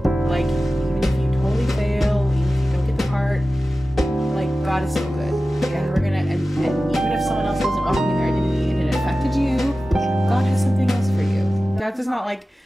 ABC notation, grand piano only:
X:1
M:4/4
L:1/8
Q:"Swing" 1/4=61
K:Fmix
V:1 name="Grand piano"
z8 | z2 (3F _A c z2 g c' | b2 a2 g3 z |]
V:2 name="Grand piano"
[D,G,C=E]8 | [D,C=EG]4 z [_E,F,=B,D]3 | [C,F,B,Ee]4 [F,G,Ce]4 |]